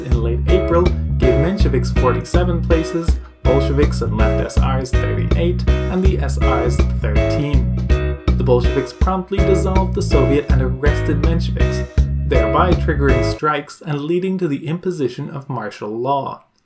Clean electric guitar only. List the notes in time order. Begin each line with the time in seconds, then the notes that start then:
0.48 E4 G#4 C#5 E5
1.22 E4 G#4 C#5 E5
1.46 muted clean electric guitar stroke
1.96 D#4 F#4 B4 D#5
2.70 D#4 F#4 B4 D#5
3.45 E4 G#4 C#5 E5
4.19 E4 G#4 C#5 E5
4.42 muted clean electric guitar stroke
4.93 D#4 F#4 B4 D#5
5.67 D#4 F#4 B4 D#5
6.41 E4 G#4 C#5 E5
7.15 E4 G#4 C#5 E5
7.39 muted clean electric guitar stroke
7.89 D#4 F#4 B4 D#5
8.64 D#4 F#4 B4 D#5
9.37 E4 G#4 C#5 E5
10.11 E4 G#4 C#5 E5
10.35 muted clean electric guitar stroke
10.85 D#4 F#4 B4 D#5
11.59 D#4 F#4 B4 D#5
12.33 E4 G#4 C#5 E5
13.08 E4 G#4 C#5 E5
13.32 muted clean electric guitar stroke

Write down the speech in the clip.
in late April gave Mensheviks 47 places, Bolsheviks and left SRs 38, and the SRs 13. The Bolsheviks promptly dissolved the Soviet and arrested Mensheviks, thereby triggering strikes and leading to the imposition of martial law.